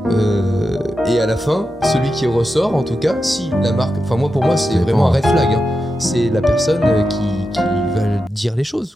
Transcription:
<<
  \new Staff \with { instrumentName = "Grand piano" } { \time 2/4 \key ees \major \tempo 4 = 73 bes4 <ees' bes' ees''>4 | <g' ees'' g''>4. <c' c''>8 | <d' d''>4 <g' ees'' g''>4 | <aes' f'' aes''>4. <d' d''>8 |
<ees' ees''>4 <f' c'' f''>8 r8 | }
  \new Staff \with { instrumentName = "Grand piano" } { \time 2/4 \key ees \major bes,,16 d'16 f'16 d''16 f''16 f'''16 f''16 d''16 | <ees,, ees,>4 <bes ees' g'>4 | <g,, g,>4 <bes ees'>4 | <f,, f,>4 <f c' ees'>4 |
<aes,, aes,>4 <f c'>4 | }
>>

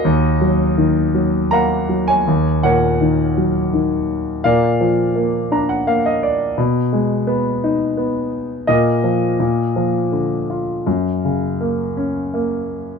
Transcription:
<<
  \new Staff \with { instrumentName = "Grand piano" } { \time 3/4 \key ees \minor \tempo 4 = 83 << { <ges' bes' ees''>2 <f'' ges'' bes''>8. <des'' aes''>16~ | <des'' aes''>8 <bes' des'' ges''>2~ <bes' des'' ges''>8 | <bes' d'' f''>2.~ | <bes' d'' f''>2. |
<bes' ees''>2.~ | <bes' ees''>2. | } \\ { r2. | r2. | r4. bes''16 ges''16 f''16 ees''16 d''8 | r2. |
r2. | r2. | } >> }
  \new Staff \with { instrumentName = "Grand piano" } { \clef bass \time 3/4 \key ees \minor ees,8 ges8 ees8 ges8 bes8 ges8 | ees,8 bes,8 ees8 ges8 ees4 | bes,8 f8 bes8 d'8 bes4 | ces8 aes8 ces'8 ees'8 ces'4 |
bes,8 f8 bes,8 f8 d8 f'8 | ges,8 des8 bes8 des'8 bes4 | }
>>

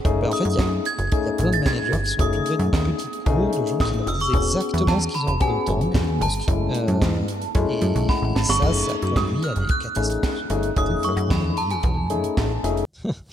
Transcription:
<<
  \new Staff \with { instrumentName = "Synth bell" } { \time 4/4 \key fis \dorian \tempo 4 = 112 r8 dis'''4 gis'''4~ gis'''16 a'''16 gis'''4 | dis'''2 r4 dis'''8 e'''16 cis'''16~ | cis'''4 a''8 b''16 b''16 gis''4. a''8~ | a''2. b''8. cis'''16~ |
cis'''4 dis'''8 eis'''8 fis'''2 | dis'''8 cis'''8 b''8 a''16 gis''4. r8. | }
  \new Staff \with { instrumentName = "Tine electric piano" } { \time 4/4 \key fis \dorian << { r1 | r1 | r1 | r2. fis''8 a''8 |
r1 | r2. a''8 e''8 | } \\ { <a cis' dis' gis'>4. r8 <a cis' dis' gis'>4. r8 | <a cis' dis' gis'>4. r8 <a cis' dis' gis'>4. r8 | <b cis' fis' gis'>4. r8 <b cis' fis' g' gis'>4. r8 | <gis a cis' e'>4. r8 <gis a cis' e'>4. r8 |
<a cis' dis' gis'>4. r4 <a cis' dis' gis'>8. r16 <a cis' dis' gis'>8 | <a cis' dis' gis'>4. r4 <a cis' dis' gis'>8. r16 <a cis' dis' gis'>8 | } >> }
  \new Staff \with { instrumentName = "Analog synth bass" } { \clef bass \time 4/4 \key fis \dorian fis,,8 r16 fis,16 fis,8 r16 fis,,16 r8 a,,8 r8 g,,8 | fis,,8 r16 fis,16 dis,8 r8 b,,8 r8 a,,8 eis,,8 | e,,8 r16 e,16 e,8 r16 e,,16 r8 fis,,8 r8 g,,8 | fis,,8 r16 fis,16 e,8 r8 fis,16 r16 fis,16 b,,16 r16 a,,16 gis,,16 g,,16 |
fis,,8 r16 fis,16 fis,8 r16 fis,,16 r8 a,,8 r8 g,,8 | fis,,8 r16 fis,16 dis,8 r8 b,,8 r8 a,,8 eis,,8 | }
  \new DrumStaff \with { instrumentName = "Drums" } \drummode { \time 4/4 <hh bd>8 hh16 hh16 <hc bd sn>8 hh16 hh16 <hh bd>8 hh16 hh16 <hc bd sn>8 hh16 hh16 | <hh bd>16 hh16 hh16 hh16 <hc bd sn>8 hh16 hh16 <hh bd>8 hh16 hh16 <hc bd sn>16 hh16 hh16 hh16 | <hh bd>8 hh16 hh16 <hc bd sn>8 hh16 hh16 <hh bd>8 hh16 hh16 <hc bd sn>8 hh16 hh16 | <hh bd>8 hh16 hh16 <hc bd sn>8 hh16 hh16 <hh bd>8 hh16 hh16 <bd sn>8 sn16 sn16 |
<cymc bd>8 hh16 hh16 <hc bd sn>8 hh16 hh16 <hh bd>16 hh16 hh16 hh16 <hc bd sn>8 hh16 hh16 | <hh bd>8 hh16 hh16 <hc bd sn>8 hh16 hh16 <hh bd>8 hh16 hh16 <hc bd sn>8 hh16 hh16 | }
>>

